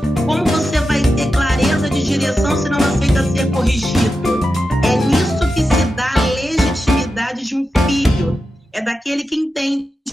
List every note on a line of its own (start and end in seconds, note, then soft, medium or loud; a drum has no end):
0.00 0.13 D2 medium
0.00 0.13 D4 medium
0.00 0.43 D5 medium
0.04 closed hi-hat soft
0.16 0.39 A#2 medium
0.16 0.81 D3 medium
0.16 0.82 G3 medium
0.16 0.82 C4 medium
0.16 0.82 E4 medium
0.16 0.37 F4 medium
0.16 closed hi-hat medium
0.16 high conga medium
0.33 closed hi-hat soft
0.45 0.68 G2 medium
0.45 0.66 F4 medium
0.45 0.75 D#5 medium
0.45 snare loud
0.45 closed hi-hat medium
0.45 high conga medium
0.62 snare soft
0.62 closed hi-hat soft
0.75 1.59 D5 medium
0.75 kick medium
0.75 open hi-hat medium
0.90 1.01 D2 medium
0.90 closed hi-hat soft
1.03 1.27 A#2 medium
1.03 1.36 D3 medium
1.03 1.36 G3 medium
1.03 1.37 C4 medium
1.03 1.15 D4 medium
1.03 1.37 G4 medium
1.03 kick loud
1.03 closed hi-hat medium
1.20 1.41 F4 medium
1.20 closed hi-hat soft
1.33 1.62 F5 medium
1.33 kick medium
1.33 closed hi-hat medium
1.33 muted conga soft
1.49 2.23 D3 medium
1.49 2.23 G3 medium
1.49 2.23 C4 medium
1.49 2.24 F4 medium
1.49 1.70 A4 medium
1.49 kick medium
1.49 snare soft
1.49 closed hi-hat soft
1.62 1.85 G2 medium
1.62 2.18 D5 medium
1.62 snare loud
1.62 closed hi-hat medium
1.62 high conga medium
1.79 closed hi-hat soft
1.91 2.04 F2 medium
1.91 2.12 F4 medium
1.91 closed hi-hat medium
1.91 muted conga soft
2.07 2.31 G2 medium
2.07 closed hi-hat soft
2.21 2.50 D#5 loud
2.21 closed hi-hat medium
2.21 muted conga soft
2.37 2.47 G3 medium
2.37 2.46 D4 medium
2.37 kick medium
2.37 closed hi-hat soft
2.49 2.62 G2 medium
2.49 3.07 D3 medium
2.49 3.08 G3 medium
2.49 3.08 C4 medium
2.49 2.71 F4 medium
2.49 3.09 F4 medium
2.49 3.34 D5 medium
2.49 closed hi-hat medium
2.49 high conga medium
2.78 2.96 G2 medium
2.78 2.99 F4 medium
2.78 snare loud
2.78 closed hi-hat medium
2.78 high conga medium
2.95 3.05 D2 medium
3.08 3.67 F2 medium
3.08 3.67 D3 medium
3.08 3.67 G3 medium
3.08 3.67 C4 medium
3.08 3.68 F4 medium
3.08 kick loud
3.08 open hi-hat medium
3.08 low conga medium
3.25 closed hi-hat soft
3.38 3.49 D4 medium
3.38 closed hi-hat medium
3.38 muted conga soft
3.53 3.74 F4 medium
3.53 snare soft
3.53 closed hi-hat soft
3.66 kick medium
3.66 closed hi-hat medium
3.66 muted conga soft
3.82 4.57 D3 medium
3.82 4.57 G3 medium
3.82 4.57 C4 medium
3.82 4.58 F4 medium
3.82 4.03 A4 medium
3.82 muted fretless electric bass stroke soft
3.82 closed hi-hat soft
3.95 4.08 A2 medium
3.95 snare loud
3.95 closed hi-hat medium
3.95 high conga medium
4.12 muted fretless electric bass stroke soft
4.12 closed hi-hat soft
4.25 4.38 D2 medium
4.25 4.45 F4 medium
4.25 4.41 D6 loud
4.25 snare soft
4.25 closed hi-hat medium
4.25 muted conga soft
4.41 4.65 F2 medium
4.41 4.55 B5 loud
4.41 closed hi-hat soft
4.54 4.71 C6 loud
4.54 closed hi-hat medium
4.54 muted conga soft
4.70 4.81 C2 medium
4.70 4.79 D4 medium
4.70 4.84 A#5 loud
4.70 closed hi-hat soft
4.83 5.07 A2 medium
4.83 5.49 D3 medium
4.83 5.49 G3 medium
4.83 5.49 C4 medium
4.83 5.04 F4 medium
4.83 5.49 G4 medium
4.83 4.99 A5 loud
4.83 closed hi-hat medium
4.83 high conga medium
5.00 5.13 G#5 medium
5.00 snare soft
5.00 closed hi-hat soft
5.12 5.36 F2 medium
5.12 5.33 F4 medium
5.12 5.29 G5 medium
5.12 snare loud
5.12 closed hi-hat medium
5.12 high conga medium
5.29 5.42 E5 medium
5.29 closed hi-hat soft
5.42 5.58 F5 loud
5.42 kick medium
5.42 open hi-hat medium
5.58 5.68 C2 loud
5.58 5.71 D#5 medium
5.58 closed hi-hat soft
5.70 5.83 F2 medium
5.70 5.81 F3 loud
5.70 5.81 A3 medium
5.70 5.81 C4 loud
5.70 5.81 D4 medium
5.70 5.81 F4 medium
5.70 5.81 A4 medium
5.70 5.82 D5 medium
5.70 5.81 F5 medium
5.70 5.82 A5 medium
5.70 kick medium
5.70 snare medium
5.70 high conga loud
6.15 6.26 F2 medium
6.15 6.25 F3 medium
6.15 6.25 A3 loud
6.15 6.25 C4 loud
6.15 6.24 D4 medium
6.15 6.24 F4 medium
6.15 6.24 A4 loud
6.15 6.24 D5 medium
6.15 6.24 F5 loud
6.15 6.25 A5 loud
6.15 kick medium
6.15 snare medium
6.15 high conga medium
6.58 6.71 F2 loud
6.58 6.69 F3 medium
6.58 6.69 A3 loud
6.58 6.69 C4 medium
6.58 6.69 D4 medium
6.58 6.69 F4 medium
6.58 6.69 A4 medium
6.58 6.69 D5 medium
6.58 6.69 F5 medium
6.58 6.69 A5 loud
6.58 kick medium
6.58 snare medium
6.58 high conga loud
6.87 7.00 F2 medium
6.87 6.99 F3 medium
6.87 6.99 A3 medium
6.87 6.98 C4 medium
6.87 6.98 D4 medium
6.87 6.98 F4 medium
6.87 6.98 A4 medium
6.87 6.99 D5 medium
6.87 6.99 F5 medium
6.87 6.99 A5 medium
6.87 kick medium
6.87 snare medium
6.87 high conga medium
7.75 7.88 F2 medium
7.75 7.86 F3 medium
7.75 7.86 A3 medium
7.75 7.86 C4 loud
7.75 7.86 D4 medium
7.75 7.86 F4 medium
7.75 7.86 A4 medium
7.75 7.86 D5 loud
7.75 7.86 F5 loud
7.75 7.86 A5 medium
7.75 kick medium
7.75 snare loud
7.75 high conga loud
8.05 8.32 F1 medium
8.05 8.33 D3 medium
8.05 8.32 G3 medium
8.05 8.32 C4 medium
8.05 8.22 F4 medium
8.05 8.32 F4 medium
8.05 kick loud
8.05 crash medium
8.05 muted conga medium